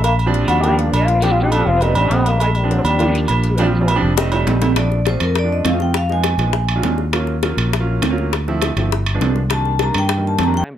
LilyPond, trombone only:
\new Staff \with { instrumentName = "Trombone" } { \time 4/4 \key bes \major \tempo 4 = 203 bes8 r4 ges'8 g'8 bes8 d'8 f'8 | \tuplet 3/2 { g'8 f'8 g'8 } a'8 f'8 ees'8 d'8 c'8 bes8 | a8 g8 ges8 g4 r4. | r1 |
r1 | r1 | r1 | r1 |
r1 | }